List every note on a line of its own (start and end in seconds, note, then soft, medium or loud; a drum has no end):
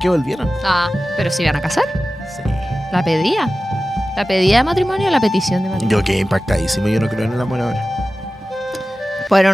0.00 0.14 A5 medium
0.08 taiko high soft
0.19 taiko high soft
0.34 taiko high soft
0.43 0.95 C5 medium
0.43 taiko medium
0.43 taiko low-mid medium
0.43 taiko mid medium
0.43 taiko high medium
0.59 taiko high soft
0.69 taiko low-mid medium
0.69 taiko mid medium
0.69 taiko high soft
0.84 taiko low-mid medium
0.84 taiko mid medium
0.84 taiko high soft
0.94 1.21 D5 medium
0.94 taiko low-mid medium
0.94 taiko mid medium
0.94 taiko high medium
1.09 taiko high soft
1.19 1.44 C5 medium
1.19 taiko low-mid medium
1.19 taiko mid medium
1.19 taiko high soft
1.34 taiko high soft
1.44 2.16 D5 medium
1.44 taiko medium
1.44 taiko low-mid medium
1.44 taiko mid medium
1.44 taiko high medium
1.59 taiko high soft
1.70 taiko rim medium
1.70 taiko high soft
1.85 taiko high soft
1.95 taiko medium
1.95 taiko low-mid medium
1.95 taiko mid medium
1.95 taiko high medium
2.10 taiko high soft
2.19 2.47 F5 medium
2.19 taiko high soft
2.35 taiko high soft
2.45 2.97 G5 medium
2.45 taiko loud
2.45 taiko low-mid medium
2.45 taiko mid medium
2.45 taiko high medium
2.60 taiko high soft
2.70 taiko low-mid medium
2.70 taiko mid medium
2.70 taiko high soft
2.86 taiko high soft
2.96 3.48 A5 medium
2.96 taiko low-mid medium
2.96 taiko mid medium
2.96 taiko high medium
3.21 taiko high soft
3.37 taiko high soft
3.46 4.21 G5 medium
3.46 taiko low-mid medium
3.46 taiko mid medium
3.46 taiko high medium
3.62 taiko high soft
3.71 taiko low-mid medium
3.71 taiko mid medium
3.71 taiko high soft
3.87 taiko high soft
3.97 taiko medium
3.97 taiko high medium
4.12 taiko high soft
4.22 4.48 F5 medium
4.22 taiko high soft
4.37 taiko high soft
4.47 4.98 G5 medium
4.47 taiko medium
4.47 taiko low-mid medium
4.47 taiko mid medium
4.47 taiko high medium
4.63 taiko high soft
4.72 taiko low-mid medium
4.72 taiko mid medium
4.72 taiko high soft
4.97 5.49 A5 medium
4.97 taiko low-mid medium
4.97 taiko mid medium
4.97 taiko high medium
5.22 taiko high soft
5.37 taiko high soft
5.47 6.23 G5 medium
5.47 taiko low-mid medium
5.47 taiko mid medium
5.47 taiko high medium
5.63 taiko high soft
5.72 taiko low-mid medium
5.72 taiko mid medium
5.72 taiko high medium
5.87 taiko high soft
5.97 taiko medium
5.97 taiko high medium
6.13 taiko high soft
6.23 taiko high medium
6.38 taiko high soft
6.48 7.00 C5 medium
6.48 taiko loud
6.48 taiko low-mid medium
6.48 taiko mid medium
6.48 taiko high medium
6.63 taiko high soft
6.73 taiko high soft
6.88 taiko high soft
6.98 7.25 D5 medium
6.98 taiko low-mid medium
6.98 taiko mid medium
6.98 taiko high medium
7.24 7.29 F5 medium
7.24 taiko low-mid medium
7.24 taiko mid medium
7.30 7.37 G5 soft
7.30 7.33 A5 soft
7.37 7.40 F5 soft
7.37 7.42 D6 soft
7.37 taiko low-mid medium
7.37 taiko mid medium
7.37 taiko high soft
7.43 7.50 A5 medium
7.43 7.45 C6 medium
7.48 8.24 G5 medium
7.48 taiko high medium
7.63 taiko high soft
7.73 taiko low-mid medium
7.73 taiko mid medium
7.73 taiko high soft
7.88 taiko high soft
7.98 taiko medium
7.98 taiko high medium
8.14 taiko high soft
8.23 taiko high soft
8.39 taiko high soft
8.50 8.96 C5 medium
8.99 9.27 D5 medium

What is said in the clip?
qué volvieron. Ah, pero se iban a casar. Sí. La pedía. La pedía de matrimonio o la petición de matrimonio. Yo quedé impactadísimo, yo no creo en el amor ahora. Bueno,